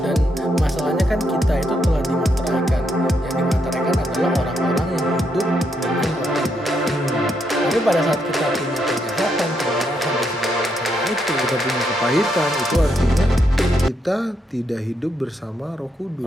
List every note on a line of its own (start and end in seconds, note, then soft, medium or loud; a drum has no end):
0.00 0.77 F3 medium
0.00 0.77 C4 medium
0.00 0.77 G4 medium
0.00 0.77 A4 medium
0.00 0.77 E5 medium
0.16 kick loud
0.16 closed hi-hat medium
0.37 closed hi-hat medium
0.58 kick loud
0.58 closed hi-hat medium
0.69 closed hi-hat medium
0.79 0.98 F3 medium
0.79 0.97 C4 medium
0.79 0.98 G4 medium
0.79 0.98 A4 medium
0.79 0.97 G5 medium
0.79 closed hi-hat medium
1.00 2.44 F3 medium
1.00 2.44 C4 medium
1.00 2.44 G4 medium
1.00 2.44 A4 medium
1.00 2.44 E5 medium
1.00 kick loud
1.00 closed hi-hat medium
1.21 closed hi-hat medium
1.42 kick loud
1.42 closed hi-hat medium
1.63 closed hi-hat medium
1.84 kick medium
1.84 closed hi-hat medium
2.05 closed hi-hat medium
2.26 kick loud
2.26 closed hi-hat medium
2.37 closed hi-hat medium
2.47 2.65 F3 medium
2.47 2.65 C4 medium
2.47 2.65 G4 medium
2.47 2.65 A4 medium
2.47 2.65 G5 medium
2.47 closed hi-hat medium
2.68 4.12 F3 medium
2.68 4.12 C4 medium
2.68 4.12 G4 medium
2.68 4.12 A4 medium
2.68 4.12 E5 medium
2.68 kick loud
2.68 closed hi-hat medium
2.89 closed hi-hat medium
3.10 kick medium
3.10 closed hi-hat medium
3.31 closed hi-hat medium
3.51 kick loud
3.51 closed hi-hat medium
3.72 closed hi-hat medium
3.93 kick loud
3.93 closed hi-hat medium
4.05 closed hi-hat medium
4.15 4.33 F3 medium
4.15 4.33 C4 medium
4.15 4.33 G4 medium
4.15 4.33 A4 medium
4.15 4.33 G5 medium
4.15 closed hi-hat medium
4.35 5.80 F3 medium
4.35 5.80 C4 medium
4.35 5.80 G4 medium
4.35 5.80 A4 medium
4.35 5.80 E5 medium
4.35 kick medium
4.35 closed hi-hat medium
4.56 closed hi-hat medium
4.77 kick loud
4.77 closed hi-hat medium
4.98 closed hi-hat medium
5.19 kick loud
5.19 closed hi-hat medium
5.40 closed hi-hat medium
5.61 kick loud
5.61 closed hi-hat medium
5.73 closed hi-hat medium
5.82 6.01 F3 medium
5.82 6.01 C4 medium
5.82 6.01 G4 medium
5.82 6.01 A4 medium
5.82 6.01 G5 medium
5.82 closed hi-hat medium
6.03 7.48 D3 medium
6.03 7.48 D4 medium
6.03 7.48 F4 medium
6.03 7.48 C5 medium
6.03 7.48 E5 medium
6.03 kick loud
6.03 snare soft
6.03 closed hi-hat medium
6.24 closed hi-hat medium
6.36 snare soft
6.45 kick loud
6.45 closed hi-hat medium
6.66 snare medium
6.66 closed hi-hat medium
6.87 kick loud
6.87 snare medium
6.87 closed hi-hat medium
7.08 closed hi-hat medium
7.29 kick loud
7.29 closed hi-hat medium
7.41 closed hi-hat medium
7.50 7.69 D3 medium
7.50 7.69 D4 medium
7.50 7.69 F4 medium
7.50 7.69 C5 medium
7.50 7.69 G5 medium
7.50 snare medium
7.50 closed hi-hat medium
7.71 9.16 D3 medium
7.71 9.16 D4 medium
7.71 9.16 F4 medium
7.71 9.16 C5 medium
7.71 9.16 E5 medium
7.71 kick loud
7.71 snare medium
7.71 closed hi-hat medium
7.92 closed hi-hat medium
8.13 kick loud
8.13 closed hi-hat medium
8.34 snare medium
8.34 closed hi-hat medium
8.55 kick loud
8.55 snare medium
8.55 closed hi-hat medium
8.76 closed hi-hat medium
8.88 snare medium
8.97 kick loud
8.97 closed hi-hat medium
9.09 closed hi-hat medium
9.18 9.37 D3 medium
9.18 9.37 D4 medium
9.18 9.37 F4 medium
9.18 9.37 C5 medium
9.18 9.37 G5 medium
9.18 snare medium
9.18 closed hi-hat medium
9.39 10.84 A#3 medium
9.39 10.84 F4 medium
9.39 10.84 A4 medium
9.39 10.84 C5 medium
9.39 10.84 D5 medium
9.39 kick medium
9.39 snare medium
9.39 closed hi-hat medium
9.60 snare medium
9.60 closed hi-hat medium
9.81 kick loud
9.81 snare medium
9.81 closed hi-hat medium
10.02 snare medium
10.02 closed hi-hat medium
10.23 kick loud
10.23 snare medium
10.23 closed hi-hat medium
10.44 snare medium
10.44 closed hi-hat medium
10.65 kick loud
10.65 snare medium
10.65 closed hi-hat medium
10.76 closed hi-hat medium
10.86 11.05 A#3 medium
10.86 11.05 F4 medium
10.86 11.05 A4 medium
10.86 11.05 C5 medium
10.86 11.05 G5 medium
10.86 snare medium
10.86 closed hi-hat medium
11.07 12.21 A#3 medium
11.07 12.21 F4 medium
11.07 12.21 A4 medium
11.07 12.21 C5 medium
11.07 12.21 D5 medium
11.07 kick loud
11.07 snare medium
11.07 closed hi-hat medium
11.18 snare medium
11.28 snare loud
11.28 closed hi-hat medium
11.39 snare medium
11.49 kick loud
11.49 snare loud
11.49 closed hi-hat medium
11.60 snare medium
11.70 snare loud
11.70 closed hi-hat medium
11.81 snare medium
12.23 12.30 A#3 loud
12.23 12.30 F4 medium
12.23 12.30 A4 medium
12.23 12.30 C5 medium
12.23 12.30 D5 loud
12.33 12.72 A#3 loud
12.33 12.72 F4 medium
12.33 12.72 A4 medium
12.33 12.72 C5 loud
12.33 12.72 D5 loud
12.54 closed hi-hat medium
12.59 closed hi-hat medium
12.65 closed hi-hat medium
12.70 closed hi-hat medium
12.75 13.88 F1 loud
12.75 13.88 F3 medium
12.75 13.88 C4 medium
12.75 13.88 G4 medium
12.75 13.88 A4 medium
12.75 13.88 E5 medium
12.75 kick loud
12.75 closed hi-hat medium
12.75 crash loud
12.96 closed hi-hat medium
13.17 closed hi-hat medium
13.38 kick loud
13.38 closed hi-hat medium
13.59 snare loud
13.59 closed hi-hat medium
13.80 closed hi-hat medium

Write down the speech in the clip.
Dan masalahnya kan kita itu telah dimateraikan. Yang dimateraikan adalah orang-orang yang hidup dengan Roh Kudus. Hmm. Tapi pada saat kita punya kejahatan, kemarahan dan segala macamnya itu, Kita punya kepahitan itu artinya kita tidak hidup bersama Roh Kudus.